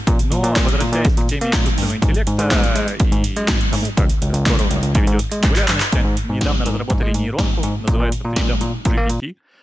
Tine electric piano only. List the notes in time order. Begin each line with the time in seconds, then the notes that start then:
0.07 A#2
0.31 A#2
0.43 A#2
0.56 A#2
0.80 A#2
0.92 A#2
1.17 A#2
1.41 A#3
1.53 A#2
1.78 G2
2.02 G#2
2.27 G#2
2.39 G#2
2.51 G#2
2.75 G#3
3.12 G#2
3.36 G#3
3.48 G#2
3.73 G#2
3.97 C#2
4.22 C#2
4.34 C#2
4.46 C#2
4.70 C#2
4.83 C#2
4.95 G#2
5.07 G#2
5.31 G#3
5.43 G#2
5.68 G2
5.92 G#2
6.05 G#2
6.29 G#2
6.41 G#2
6.66 G#2
6.90 G#2
7.02 G#3
7.14 G#2
7.38 G#2
7.63 G#2
7.88 A#2
8.00 A#2
8.24 A#2
8.36 A#2
8.61 A#2
8.85 A#2
8.97 A#3
9.10 A#2